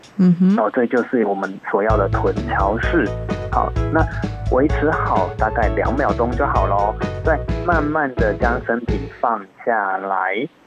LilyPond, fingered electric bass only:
\new Staff \with { instrumentName = "Fingered electric bass" } { \clef bass \time 4/4 \key a \major \tempo 4 = 129 r1 | a,,4 cis,8. b,,16 a,,8 a,,8 fis,,8 bes,,8 | a,,8 gis,,8 gis,,8. b,,16 a,,8 gis,,8 fis,,16 r16 b,,16 bes,,16 | a,,4 cis,8. b,,16 a,,8 a,,8 fis,,8 bes,,8 |
a,,8 a,,8 r8 a,,8 a,,8 r8 a,,8 r8 | }